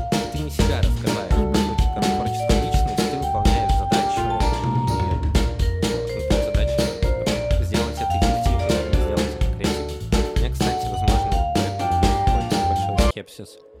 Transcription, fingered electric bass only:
0.24 muted fingered electric bass stroke
0.34 D2
0.59 F2
0.83 A#2
1.30 D2
1.43 C#2
1.55 D2
2.14 muted fingered electric bass stroke
2.26 A2
2.50 A1
2.74 D3
3.21 D2
3.33 F#1
3.46 G1
4.05 muted fingered electric bass stroke
4.17 A#1
4.40 A#1
4.64 A#2
4.88 D2
5.12 A#1
5.24 G1
5.35 A#1
5.59 F2
5.83 A#1
6.18 D2
6.43 muted fingered electric bass stroke
6.55 C2
7.02 A#1
7.15 A1
7.27 A#1
7.51 F2
7.74 D2
8.09 F2
8.22 A#2
8.46 F2
8.69 D2
8.93 D2
9.41 A1
9.64 D2
10.01 A1
10.24 muted fingered electric bass stroke
10.36 C2
10.83 A#1
10.95 F#1
11.08 G1
11.32 D2
11.55 G2
11.90 F2
12.03 G2
12.27 A#2
12.51 muted fingered electric bass stroke
12.63 F2
12.76 G2
12.98 A#1

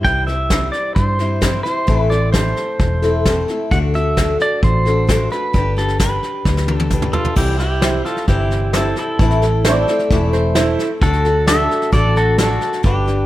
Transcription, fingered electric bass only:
0.05 C2
0.96 G2
1.88 A1
2.80 E1
3.72 D2
4.63 A1
5.55 G1
6.45 D2
7.37 C2
8.28 G1
9.20 A1
10.11 E1
11.02 D2
11.92 A1
12.84 G1

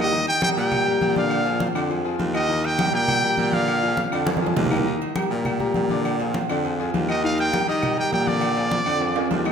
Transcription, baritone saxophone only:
Already playing: D#2
0.57 A#2
1.00 A#2
1.75 F2
2.19 D#2
2.93 A#2
3.37 A#2
4.12 F2
4.56 D#2
5.30 A#2
5.75 A#2
6.49 F2
6.93 D#2
7.67 D#3
8.12 A#2
8.86 F2
9.30 D#2

